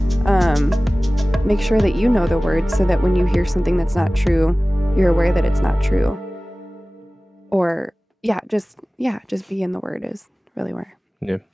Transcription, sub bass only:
0.00 0.22 G1 loud
0.25 1.46 G1 medium
1.49 2.69 D1 medium
2.72 3.36 G1 medium
3.34 3.93 E1 medium
3.96 4.10 G2 medium
4.12 4.25 G1 medium
4.27 6.08 G1 medium

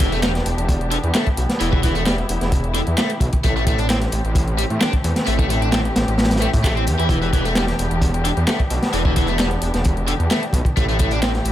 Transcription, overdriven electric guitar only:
0.01 0.12 E3 medium
0.12 0.20 A3 medium
0.23 0.31 G3 medium
0.92 0.97 D3 loud
1.15 1.26 A3 medium
1.61 1.69 E3 loud
1.72 1.80 E3 medium
1.84 1.95 E3 medium
1.95 2.03 A3 medium
2.07 2.14 G3 medium
2.75 2.80 D3 loud
2.98 3.09 A3 loud
3.45 3.52 A3 loud
3.56 3.63 A3 medium
3.67 3.78 A3 medium
3.79 3.86 D4 loud
3.90 3.97 C4 medium
4.58 4.63 G3 loud
4.81 4.93 D4 loud
5.27 5.35 A3 loud
5.39 5.46 A3 medium
5.50 5.61 A3 medium
5.62 5.69 D4 loud
5.73 5.81 C4 medium
6.42 6.50 A3 medium
6.64 6.72 A3 medium
6.76 6.84 C4 medium
6.99 7.07 E4 loud
7.10 7.18 E3 loud
7.22 7.29 E3 medium
7.33 7.45 E3 medium
7.45 7.52 A3 loud
7.56 7.64 G3 medium
8.25 8.30 D3 loud
8.48 8.59 A3 loud
8.94 9.01 E3 loud
9.06 9.13 E3 medium
9.16 9.28 E3 medium
9.29 9.36 A3 loud
9.40 9.47 G3 medium
10.08 10.13 D3 loud
10.31 10.42 A3 loud
10.77 10.85 A3 loud
10.89 10.96 A3 medium
11.00 11.11 A3 medium
11.12 11.19 D4 loud
11.22 11.30 C4 medium

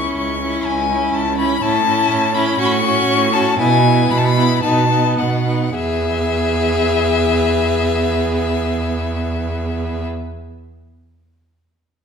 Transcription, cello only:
0.00 0.12 C#2 medium
0.18 0.60 C#2 medium
0.66 1.08 C#2 medium
1.14 1.57 C#2 medium
1.62 2.05 A2 medium
2.11 2.54 A2 medium
2.60 3.03 A2 medium
3.09 3.53 A2 medium
3.59 4.04 B2 loud
4.10 4.57 B2 medium
4.63 5.12 B2 medium
5.18 5.69 B2 medium
5.76 10.07 E2 medium

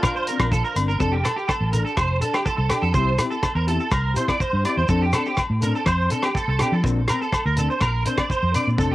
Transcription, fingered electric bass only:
0.40 0.61 A#1 medium
0.76 0.98 G1 medium
1.00 1.22 F1 medium
1.61 1.83 A1 medium
1.97 2.19 F1 medium
2.58 2.69 C2 medium
2.82 2.93 F2 medium
2.94 3.16 C2 medium
3.55 3.77 E2 medium
3.92 4.14 C2 medium
4.53 4.64 G2 medium
4.77 4.88 E2 medium
4.89 5.11 F2 medium
5.50 5.72 A2 medium
5.86 6.08 F2 medium
6.48 6.59 C2 medium
6.72 6.83 F3 medium
6.84 7.06 A#1 medium
7.46 7.67 D2 medium
7.81 8.03 A#1 medium
8.43 8.53 F2 medium
8.67 8.77 A#2 medium
8.78 8.95 F1 medium

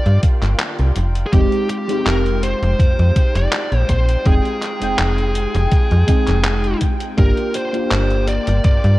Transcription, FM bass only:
0.06 0.19 G2 medium
0.43 0.55 G1 medium
0.80 0.92 C2 medium
0.97 1.24 F1 medium
1.33 1.47 F1 loud
2.06 2.54 F1 medium
2.63 2.75 F1 loud
2.79 2.95 F2 soft
2.99 3.12 F2 medium
3.35 3.48 F1 medium
3.72 3.85 A#1 medium
3.89 4.17 A#1 medium
4.26 4.40 F1 loud
4.82 4.95 F1 soft
4.99 5.47 F1 medium
5.55 5.68 F1 loud
5.92 6.04 F2 medium
6.28 6.75 F1 loud
7.18 7.33 G1 loud
7.91 8.39 G1 medium
8.48 8.60 G1 loud
8.65 8.80 G2 soft
8.84 8.97 G2 medium

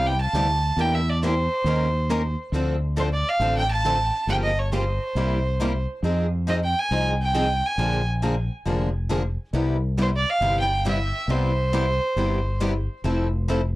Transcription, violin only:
0.06 0.20 G5 medium
0.21 0.82 A5 medium
0.80 0.96 G5 medium
0.94 1.11 E5 medium
1.09 1.23 D5 medium
1.24 2.35 C5 medium
2.99 3.05 C5 medium
3.13 3.30 D5 medium
3.28 3.56 F5 medium
3.57 3.70 G5 medium
3.71 4.25 A5 medium
4.29 4.36 G5 medium
4.43 4.61 D#5 medium
4.59 4.73 C#5 medium
4.73 5.85 C5 medium
6.49 6.55 D#5 medium
6.64 6.80 G5 medium
6.79 7.07 G#5 medium
7.22 7.67 G5 medium
7.66 8.08 G#5 medium
10.02 10.07 C5 medium
10.16 10.31 D5 medium
10.29 10.57 F5 medium
10.60 10.85 G5 medium
10.88 11.32 E5 medium
11.31 12.62 C5 medium

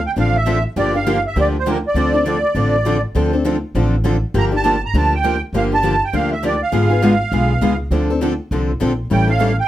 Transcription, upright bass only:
0.17 0.64 A1 medium
0.76 1.24 G1 medium
1.36 1.84 D2 medium
1.94 2.43 D2 medium
2.55 3.03 A1 medium
3.15 3.63 D2 medium
3.75 4.23 A1 medium
4.34 4.82 G1 medium
4.94 5.42 D2 medium
5.53 6.01 G1 medium
6.13 6.61 D2 medium
6.73 7.20 G#1 medium
7.32 7.57 B1 medium
7.62 7.87 C#2 medium
7.91 8.39 D2 medium
8.51 8.76 C2 medium
8.81 9.06 A#1 medium
9.11 9.59 A1 medium

